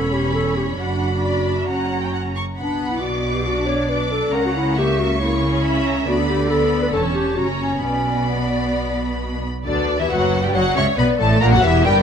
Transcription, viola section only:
0.00 0.79 C#4 soft
0.78 1.67 D4 soft
1.68 2.38 C#4 soft
2.58 3.42 B3 soft
3.46 3.89 D4 soft
3.90 4.33 D4 soft
4.33 4.77 C#4 soft
4.78 5.20 A#3 soft
5.21 5.42 A#3 soft
5.43 6.07 C#4 medium
6.07 6.48 B3 soft
6.50 6.92 B3 soft
6.93 7.36 C#4 soft
7.38 7.82 C#4 soft
7.83 9.43 B3 soft
9.66 9.97 D3 soft
9.99 10.04 E3 soft
10.11 10.43 F#3 medium
10.44 10.55 G3 medium
10.55 10.77 F#3 medium
10.76 10.84 C#4 medium
10.98 11.19 B3 soft
11.19 11.41 A3 medium
11.42 11.53 A#3 medium
11.53 11.64 F#3 medium
11.63 11.85 E3 medium
11.85 12.02 G3 medium

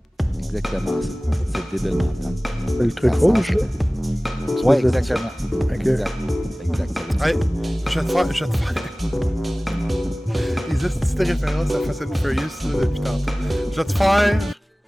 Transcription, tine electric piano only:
0.87 0.99 B3 medium
0.87 0.99 D4 medium
0.87 0.99 F#4 medium
0.87 0.99 A4 loud
1.91 2.05 B3 medium
1.91 2.05 D4 medium
1.91 2.05 F#4 medium
1.91 2.05 A4 medium
2.68 2.79 B3 medium
2.68 2.79 D4 medium
2.68 2.79 F#4 medium
2.68 2.79 A4 medium
3.13 3.30 B3 medium
3.13 3.30 D4 medium
3.13 3.30 F#4 medium
3.13 3.30 A4 medium
4.48 4.60 D4 medium
4.48 4.60 E4 medium
4.48 4.60 F#4 medium
4.48 4.60 A4 loud
5.52 5.66 D4 medium
5.52 5.66 E4 medium
5.52 5.66 F#4 medium
5.52 5.66 A4 medium
6.29 6.40 D4 medium
6.29 6.40 E4 medium
6.29 6.40 F#4 medium
6.29 6.40 A4 medium
7.33 7.40 D4 medium
7.33 7.40 E4 medium
7.33 7.40 F#4 medium
7.33 7.40 A4 medium
8.09 8.21 C#4 medium
8.09 8.21 F#4 medium
8.09 8.21 G4 medium
8.09 8.21 B4 loud
9.13 9.27 C#4 medium
9.13 9.27 F#4 medium
9.13 9.27 G4 medium
9.13 9.27 B4 medium
9.89 10.01 C#4 medium
9.89 10.01 F#4 medium
9.89 10.01 G4 medium
9.89 10.01 B4 medium
10.35 10.52 C#4 medium
10.35 10.52 F#4 medium
10.35 10.52 G4 medium
10.35 10.52 B4 medium
11.70 11.82 D4 loud
11.70 11.82 F#4 medium
11.70 11.82 G4 medium
11.70 11.82 B4 loud
12.74 12.88 D4 medium
12.74 12.88 F#4 medium
12.74 12.88 G4 medium
12.74 12.88 B4 medium
13.50 13.62 D4 medium
13.50 13.62 F#4 medium
13.50 13.62 G4 medium
13.50 13.62 B4 medium

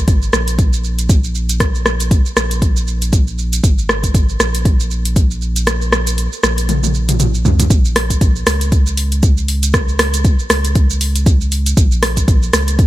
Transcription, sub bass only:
0.00 0.30 G#1 medium
0.33 2.22 A#1 medium
2.36 3.61 A#1 medium
3.64 4.37 G#1 medium
4.40 6.28 A#1 medium
6.43 7.44 A#1 medium
7.45 7.67 C#2 medium
7.70 8.44 A#1 medium
8.47 10.35 C#2 medium
10.50 11.74 C#2 medium
11.77 12.50 A#1 medium
12.53 12.86 C#2 medium

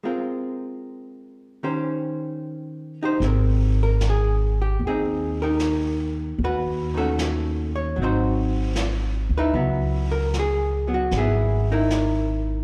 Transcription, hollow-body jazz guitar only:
0.04 1.62 G#3 soft
0.04 1.63 C4 soft
0.04 1.63 F4 soft
0.04 1.63 A#4 soft
1.63 3.21 D#3 soft
1.63 3.02 C#4 soft
1.63 3.02 G4 soft
1.63 3.04 C5 soft
3.03 3.24 D#4 soft
3.03 4.55 G4 soft
3.03 3.27 C5 medium
3.22 6.39 G#3 soft
3.22 4.87 C4 soft
3.27 3.82 A#4 soft
3.83 4.03 A#4 medium
4.10 4.59 G#4 medium
4.62 4.85 G4 medium
4.87 5.43 C4 soft
4.87 5.42 D#4 soft
4.87 5.40 G#4 medium
5.42 6.39 D#4 soft
5.42 6.39 G4 soft
5.42 6.13 A#4 medium
6.44 6.98 F#4 medium
6.44 6.92 B4 medium
6.94 7.97 D#3 soft
6.94 7.96 A3 soft
6.94 7.98 C#4 soft
6.94 7.70 A4 medium
6.99 7.99 F#4 soft
7.76 7.99 C#5 medium
7.96 9.53 F#3 soft
8.02 9.38 C4 soft
8.02 9.37 D#4 soft
8.02 9.53 F#4 soft
8.02 9.36 C5 medium
9.38 9.55 D#4 medium
9.38 10.88 E4 soft
9.38 10.06 B4 medium
9.54 10.86 F#3 soft
9.54 10.87 B3 soft
10.12 10.33 A#4 medium
10.40 10.90 G#4 medium
10.87 12.64 F#3 soft
10.87 11.18 B3 soft
10.94 11.16 F#4 medium
11.17 11.71 B3 soft
11.17 11.72 E4 soft
11.17 11.70 G#4 medium
11.72 12.64 D#4 medium
11.72 12.64 E4 soft
11.72 12.64 A#4 medium

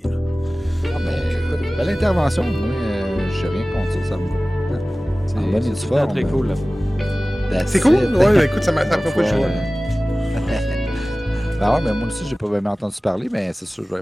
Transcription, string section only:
0.05 3.13 D3 medium
0.05 3.13 G3 medium
0.05 3.13 B3 medium
0.05 6.20 E4 medium
3.18 9.27 D3 medium
3.18 6.21 F#3 medium
3.18 12.37 A3 medium
6.24 9.28 B3 medium
6.24 9.28 G4 medium
9.31 12.37 C#3 medium
9.31 12.37 B3 medium
9.31 12.37 E4 medium

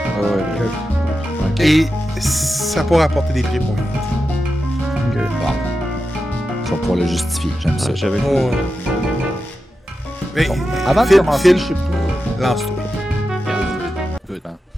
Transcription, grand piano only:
0.00 0.16 C#4 medium
0.00 0.16 C#5 medium
0.00 0.17 C#6 medium
0.22 0.36 E4 medium
0.22 0.36 E5 medium
0.22 0.36 E6 medium
0.40 0.67 E3 medium
0.40 0.67 E4 medium
0.40 0.68 E5 medium
0.74 1.01 G#3 medium
0.74 1.01 G#4 medium
0.74 1.02 G#5 medium
1.08 1.21 D#3 medium
1.08 1.21 D#4 medium
1.08 1.22 D#5 medium
1.25 1.52 A#3 medium
1.25 1.52 A#4 medium
1.25 1.52 A#5 medium
1.58 1.86 D#3 medium
1.58 1.86 D#4 medium
1.58 1.86 D#5 medium
1.92 2.19 G#3 medium
1.92 2.20 G#4 medium
1.92 2.20 G#5 medium
2.25 2.53 D#4 medium
2.25 2.53 D#5 medium
2.25 2.53 D#6 medium
2.59 2.87 G#3 medium
2.59 2.87 G#4 medium
2.59 2.87 G#5 medium
2.93 3.07 D#4 medium
2.93 3.07 D#5 medium
2.93 3.07 D#6 medium
3.10 3.38 D#3 medium
3.10 3.38 D#4 medium
3.10 3.38 D#5 medium
3.44 3.72 F#3 medium
3.44 3.72 F#4 medium
3.44 3.72 F#5 medium
3.78 3.92 D#3 medium
3.78 3.92 D#4 medium
3.78 3.92 D#5 medium
3.95 4.23 G#3 medium
3.95 4.23 G#4 medium
3.95 4.23 G#5 medium
4.29 4.57 F3 medium
4.29 4.57 F4 medium
4.29 4.57 F5 medium
4.62 4.90 C4 medium
4.62 4.90 C5 medium
4.62 4.90 C6 medium
4.96 5.24 F4 medium
4.96 5.24 F5 medium
4.96 5.24 F6 medium
5.30 5.58 C4 medium
5.30 5.58 C5 medium
5.30 5.58 C6 medium
5.64 5.78 F4 medium
5.64 5.78 F5 medium
5.64 5.79 F6 medium
5.81 6.09 F3 medium
5.81 6.09 F4 medium
5.81 6.09 F5 medium
6.15 6.43 G#3 medium
6.15 6.43 G#4 medium
6.15 6.43 G#5 medium
6.49 6.63 F3 medium
6.49 6.63 F4 medium
6.49 6.63 F5 medium
6.66 6.94 A#3 medium
6.66 6.94 A#4 medium
6.66 6.94 A#5 medium
7.00 7.28 F#3 medium
7.00 7.28 F#4 medium
7.00 7.28 F#5 medium
7.34 7.62 C#4 medium
7.34 7.62 C#5 medium
7.34 7.62 C#6 medium
7.68 7.95 F#4 medium
7.68 7.96 F#5 medium
7.68 7.96 F#6 medium
8.02 8.30 C#4 medium
8.02 8.30 C#5 medium
8.02 8.30 C#6 medium
8.36 8.50 F4 medium
8.36 8.50 F5 medium
8.36 8.50 F6 medium
8.53 8.64 F4 medium
8.53 8.63 G#4 medium
8.53 8.64 A#4 medium
8.86 8.97 F4 loud
8.86 8.97 G#4 medium
8.86 8.97 A#4 medium
9.04 9.14 F4 medium
9.04 9.14 G#4 medium
9.04 9.14 A#4 medium
9.20 9.31 F4 medium
9.20 9.31 G#4 medium
9.20 9.31 A#4 medium
10.05 10.33 C#4 medium
10.05 10.33 C#5 medium
10.05 10.33 C#6 medium
10.39 10.67 F#4 medium
10.39 10.67 F#5 medium
10.39 10.67 F#6 medium
10.73 11.01 C#4 medium
10.73 11.01 C#5 medium
10.73 11.01 C#6 medium
11.07 11.21 G#4 medium
11.07 11.21 G#5 medium
11.07 11.21 G#6 medium
11.24 11.52 G#3 medium
11.24 11.52 G#4 medium
11.24 11.52 G#5 medium
11.58 11.86 C#4 medium
11.58 11.86 C#5 medium
11.58 11.86 C#6 medium
11.92 12.06 G3 medium
11.92 12.06 G4 medium
11.92 12.06 G5 medium
12.09 12.37 C#4 medium
12.09 12.37 C#5 medium
12.09 12.37 C#6 medium
12.43 12.71 G#3 medium
12.43 12.71 G#4 medium
12.43 12.71 G#5 medium
12.77 13.05 D#4 medium
12.77 13.05 D#5 medium
12.77 13.05 D#6 medium
13.11 13.39 G#4 medium
13.11 13.39 G#5 medium
13.11 13.39 G#6 medium
13.45 13.73 D#4 medium
13.45 13.73 D#5 medium
13.45 13.73 D#6 medium
13.79 13.93 F#4 medium
13.79 13.93 F#5 medium
13.79 13.93 F#6 medium
13.96 14.18 F#3 medium
13.96 14.18 F#4 medium
13.96 14.18 F#5 medium

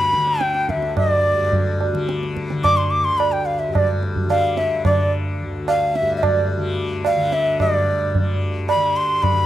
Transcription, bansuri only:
0.00 0.43 B5 medium
0.41 0.71 G5 medium
0.70 0.97 E5 medium
0.98 1.77 D5 medium
2.64 2.78 D6 loud
2.77 2.92 C6 medium
2.91 3.06 D6 medium
3.05 3.19 C6 medium
3.18 3.34 B5 medium
3.32 3.47 G5 medium
3.46 3.61 F5 medium
3.59 3.75 E5 medium
3.74 3.88 D5 medium
4.30 4.59 F5 loud
4.57 4.85 E5 medium
4.85 5.11 D5 medium
5.68 5.97 F5 loud
5.96 6.16 E5 loud
6.17 6.25 E5 medium
6.24 6.51 D5 medium
7.06 7.35 F5 loud
7.33 7.60 E5 loud
7.61 8.38 D5 medium
8.69 8.98 B5 loud
8.97 9.24 C6 medium
9.23 9.46 B5 loud

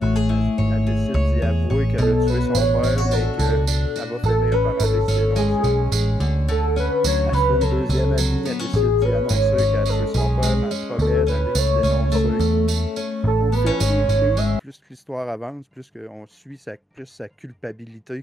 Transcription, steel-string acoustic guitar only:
0.00 2.01 A3 medium
0.00 0.28 E4 medium
0.00 0.16 F#4 medium
0.00 0.58 C#5 medium
0.16 0.85 G#4 soft
0.29 2.04 E4 medium
0.58 1.14 C#5 medium
0.87 1.41 G#4 medium
1.14 1.70 C#5 medium
1.42 2.04 G#4 medium
1.70 2.58 C#5 medium
1.98 4.23 B2 medium
2.27 2.83 F#4 medium
2.55 3.11 D4 medium
2.83 2.98 E4 medium
2.98 3.39 F#4 soft
3.12 3.66 D4 medium
3.40 3.95 F#4 medium
3.68 4.29 D4 medium
3.96 4.29 F#4 medium
4.52 5.08 C#4 medium
5.08 5.63 C#4 medium
5.36 5.91 G#3 medium
5.64 6.52 C#4 medium
5.92 6.26 G#3 medium
6.20 6.47 D3 medium
6.49 8.74 D3 medium
6.76 7.33 C#4 medium
7.05 7.60 F#3 medium
7.33 7.89 C#4 medium
7.61 8.17 F#3 medium
7.89 8.45 C#4 medium
8.18 8.80 F#3 medium
8.45 8.59 B3 medium
8.59 8.79 C#4 soft
9.02 9.58 C#4 medium
9.30 9.85 G#3 medium
9.58 10.14 C#4 medium
9.86 10.41 G#3 medium
10.14 10.70 C#4 medium
10.43 11.05 G#3 medium
10.71 11.26 C#4 medium
11.27 11.83 C#4 medium
11.55 12.11 A3 medium
11.83 12.39 C#4 medium
12.12 12.67 A3 medium
12.39 12.96 C#4 medium
12.68 13.55 A3 medium
12.97 13.30 C#4 medium
13.52 13.66 B3 medium
13.66 14.08 C#4 soft
13.80 14.36 G#3 medium
14.09 14.59 C#4 medium
14.37 14.59 G#3 medium

